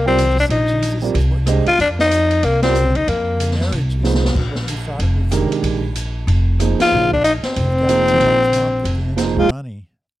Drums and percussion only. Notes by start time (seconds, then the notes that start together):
0.18 cross-stick, hi-hat pedal, ride
0.50 ride
0.82 hi-hat pedal, ride
1.15 ride
1.46 cross-stick, hi-hat pedal, ride
1.66 ride
1.80 ride
1.99 snare
2.11 hi-hat pedal, ride
2.31 ride
2.43 ride
2.62 snare, ride
2.75 hi-hat pedal
2.95 ride
3.08 ride
3.40 hi-hat pedal, ride
3.51 snare
3.61 snare
3.72 ride
4.04 snare, hi-hat pedal
4.14 snare
4.25 snare
4.36 kick, crash
4.55 snare
4.68 hi-hat pedal, ride
5.00 ride
5.31 cross-stick, hi-hat pedal, ride
5.52 ride
5.64 ride
5.95 hi-hat pedal, ride
6.28 ride
6.60 cross-stick, hi-hat pedal, ride
6.80 snare, ride
7.12 kick
7.24 hi-hat pedal, ride
7.43 snare, ride
7.56 ride
7.88 cross-stick, hi-hat pedal, ride
8.08 ride
8.21 ride
8.53 hi-hat pedal, ride
8.85 ride
9.17 cross-stick, snare, hi-hat pedal, ride
9.37 kick